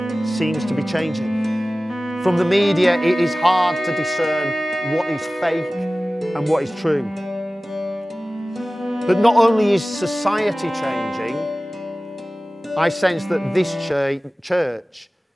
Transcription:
0, 0, Header, 1, 3, 480
1, 0, Start_track
1, 0, Key_signature, 1, "minor"
1, 0, Tempo, 884956
1, 530, Tempo, 927357
1, 1489, Time_signature, 4, 2, 24, 8
1, 1970, Tempo, 977199
1, 3410, Tempo, 934579
1, 4370, Tempo, 906344
1, 7205, End_track
2, 0, Start_track
2, 0, Title_t, "Steel-string acoustic guitar"
2, 0, Program_c, 0, 25
2, 0, Note_on_c, 0, 45, 79
2, 0, Note_on_c, 0, 59, 60
2, 0, Note_on_c, 0, 64, 61
2, 51, Note_on_c, 0, 60, 64
2, 290, Note_off_c, 0, 59, 0
2, 293, Note_on_c, 0, 59, 60
2, 528, Note_off_c, 0, 60, 0
2, 535, Note_on_c, 0, 60, 62
2, 769, Note_off_c, 0, 64, 0
2, 771, Note_on_c, 0, 64, 62
2, 1009, Note_off_c, 0, 60, 0
2, 1246, Note_off_c, 0, 64, 0
2, 1252, Note_on_c, 0, 64, 58
2, 1490, Note_off_c, 0, 45, 0
2, 1492, Note_off_c, 0, 59, 0
2, 1492, Note_on_c, 0, 59, 69
2, 1538, Note_off_c, 0, 64, 0
2, 1734, Note_on_c, 0, 63, 56
2, 1971, Note_on_c, 0, 66, 56
2, 2200, Note_off_c, 0, 63, 0
2, 2206, Note_on_c, 0, 63, 46
2, 2439, Note_off_c, 0, 66, 0
2, 2445, Note_on_c, 0, 66, 55
2, 2684, Note_on_c, 0, 71, 52
2, 2924, Note_off_c, 0, 66, 0
2, 2930, Note_on_c, 0, 66, 46
2, 3173, Note_off_c, 0, 71, 0
2, 3174, Note_on_c, 0, 69, 45
2, 3297, Note_off_c, 0, 69, 0
2, 3297, Note_on_c, 0, 71, 43
2, 3409, Note_on_c, 0, 40, 56
2, 3411, Note_off_c, 0, 59, 0
2, 3459, Note_off_c, 0, 66, 0
2, 3460, Note_off_c, 0, 63, 0
2, 3460, Note_off_c, 0, 71, 0
2, 3654, Note_on_c, 0, 55, 44
2, 3894, Note_on_c, 0, 62, 55
2, 4132, Note_off_c, 0, 55, 0
2, 4134, Note_on_c, 0, 55, 45
2, 4368, Note_on_c, 0, 59, 50
2, 4608, Note_off_c, 0, 62, 0
2, 4610, Note_on_c, 0, 62, 57
2, 4850, Note_off_c, 0, 59, 0
2, 4856, Note_on_c, 0, 59, 51
2, 5094, Note_off_c, 0, 62, 0
2, 5096, Note_on_c, 0, 62, 50
2, 5333, Note_off_c, 0, 40, 0
2, 5334, Note_on_c, 0, 52, 66
2, 5381, Note_off_c, 0, 59, 0
2, 5572, Note_off_c, 0, 55, 0
2, 5574, Note_on_c, 0, 55, 51
2, 5810, Note_off_c, 0, 62, 0
2, 5812, Note_on_c, 0, 62, 61
2, 6042, Note_off_c, 0, 55, 0
2, 6048, Note_on_c, 0, 55, 49
2, 6288, Note_on_c, 0, 60, 56
2, 6529, Note_off_c, 0, 62, 0
2, 6531, Note_on_c, 0, 62, 64
2, 6766, Note_off_c, 0, 60, 0
2, 6772, Note_on_c, 0, 60, 57
2, 7011, Note_off_c, 0, 62, 0
2, 7013, Note_on_c, 0, 62, 60
2, 7205, Note_off_c, 0, 52, 0
2, 7205, Note_off_c, 0, 55, 0
2, 7205, Note_off_c, 0, 60, 0
2, 7205, Note_off_c, 0, 62, 0
2, 7205, End_track
3, 0, Start_track
3, 0, Title_t, "Cello"
3, 0, Program_c, 1, 42
3, 0, Note_on_c, 1, 59, 90
3, 66, Note_on_c, 1, 57, 84
3, 74, Note_off_c, 1, 59, 0
3, 298, Note_on_c, 1, 55, 84
3, 306, Note_off_c, 1, 57, 0
3, 537, Note_on_c, 1, 57, 96
3, 545, Note_off_c, 1, 55, 0
3, 1005, Note_on_c, 1, 59, 86
3, 1013, Note_off_c, 1, 57, 0
3, 1368, Note_on_c, 1, 62, 89
3, 1375, Note_off_c, 1, 59, 0
3, 1487, Note_on_c, 1, 63, 99
3, 1495, Note_off_c, 1, 62, 0
3, 2926, Note_off_c, 1, 63, 0
3, 2934, Note_on_c, 1, 54, 66
3, 3179, Note_on_c, 1, 52, 58
3, 3186, Note_off_c, 1, 54, 0
3, 3384, Note_on_c, 1, 57, 52
3, 3391, Note_off_c, 1, 52, 0
3, 3413, Note_on_c, 1, 55, 72
3, 3421, Note_off_c, 1, 57, 0
3, 3895, Note_off_c, 1, 55, 0
3, 3898, Note_on_c, 1, 55, 60
3, 4118, Note_off_c, 1, 55, 0
3, 4136, Note_on_c, 1, 57, 72
3, 4385, Note_on_c, 1, 59, 89
3, 4393, Note_off_c, 1, 57, 0
3, 5104, Note_on_c, 1, 62, 80
3, 5112, Note_off_c, 1, 59, 0
3, 5341, Note_on_c, 1, 60, 90
3, 5349, Note_off_c, 1, 62, 0
3, 6051, Note_off_c, 1, 60, 0
3, 6792, Note_on_c, 1, 55, 81
3, 7039, Note_on_c, 1, 52, 80
3, 7047, Note_off_c, 1, 55, 0
3, 7205, Note_off_c, 1, 52, 0
3, 7205, End_track
0, 0, End_of_file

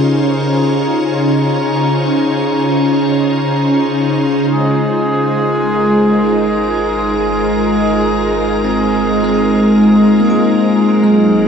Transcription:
0, 0, Header, 1, 6, 480
1, 0, Start_track
1, 0, Tempo, 500000
1, 11018, End_track
2, 0, Start_track
2, 0, Title_t, "Glass harmonica"
2, 0, Program_c, 0, 92
2, 0, Note_on_c, 0, 68, 53
2, 0, Note_on_c, 0, 82, 54
2, 4331, Note_on_c, 0, 63, 56
2, 4332, Note_on_c, 0, 75, 58
2, 4333, Note_off_c, 0, 82, 0
2, 4336, Note_off_c, 0, 68, 0
2, 11018, Note_off_c, 0, 63, 0
2, 11018, Note_off_c, 0, 75, 0
2, 11018, End_track
3, 0, Start_track
3, 0, Title_t, "Tine electric piano"
3, 0, Program_c, 1, 4
3, 0, Control_c, 1, 64, 127
3, 0, Note_on_c, 1, 67, 45
3, 4334, Control_c, 1, 64, 0
3, 4338, Note_off_c, 1, 67, 0
3, 4510, Control_c, 1, 64, 127
3, 4517, Note_on_c, 1, 65, 50
3, 6688, Note_off_c, 1, 65, 0
3, 8300, Note_on_c, 1, 60, 70
3, 8349, Note_on_c, 1, 63, 47
3, 8870, Note_on_c, 1, 56, 76
3, 8905, Note_off_c, 1, 60, 0
3, 8916, Note_on_c, 1, 60, 51
3, 8956, Note_off_c, 1, 63, 0
3, 8968, Note_on_c, 1, 63, 51
3, 9793, Note_on_c, 1, 58, 68
3, 9830, Note_off_c, 1, 63, 0
3, 9841, Note_on_c, 1, 63, 51
3, 9889, Note_on_c, 1, 65, 53
3, 10359, Control_c, 1, 64, 0
3, 10541, Control_c, 1, 64, 127
3, 10584, Note_off_c, 1, 56, 0
3, 10595, Note_on_c, 1, 56, 73
3, 10673, Note_off_c, 1, 58, 0
3, 10697, Note_off_c, 1, 60, 0
3, 10698, Note_off_c, 1, 63, 0
3, 10721, Note_off_c, 1, 65, 0
3, 11018, Note_off_c, 1, 56, 0
3, 11018, End_track
4, 0, Start_track
4, 0, Title_t, "Ambient pad"
4, 0, Program_c, 2, 92
4, 0, Note_on_c, 2, 49, 68
4, 0, Note_on_c, 2, 61, 82
4, 0, Note_on_c, 2, 63, 73
4, 0, Note_on_c, 2, 65, 74
4, 0, Note_on_c, 2, 70, 74
4, 0, Note_on_c, 2, 72, 71
4, 677, Note_off_c, 2, 70, 0
4, 4310, Note_on_c, 2, 56, 62
4, 4322, Note_off_c, 2, 49, 0
4, 4325, Note_off_c, 2, 61, 0
4, 4924, Note_on_c, 2, 70, 70
4, 10342, Note_off_c, 2, 56, 0
4, 10344, Note_on_c, 2, 54, 85
4, 10846, Note_on_c, 2, 61, 67
4, 11018, Note_off_c, 2, 54, 0
4, 11018, Note_off_c, 2, 61, 0
4, 11018, Note_off_c, 2, 63, 0
4, 11018, Note_off_c, 2, 65, 0
4, 11018, Note_off_c, 2, 70, 0
4, 11018, Note_off_c, 2, 72, 0
4, 11018, End_track
5, 0, Start_track
5, 0, Title_t, "Harmonium"
5, 0, Program_c, 3, 20
5, 4323, Note_on_c, 3, 68, 67
5, 4325, Note_on_c, 3, 56, 65
5, 11018, Note_off_c, 3, 56, 0
5, 11018, Note_off_c, 3, 68, 0
5, 11018, End_track
6, 0, Start_track
6, 0, Title_t, "Synth drone"
6, 0, Program_c, 4, 95
6, 4324, Note_on_c, 4, 32, 84
6, 10312, Note_off_c, 4, 32, 0
6, 10343, Note_on_c, 4, 30, 90
6, 11018, Note_off_c, 4, 30, 0
6, 11018, End_track
0, 0, End_of_file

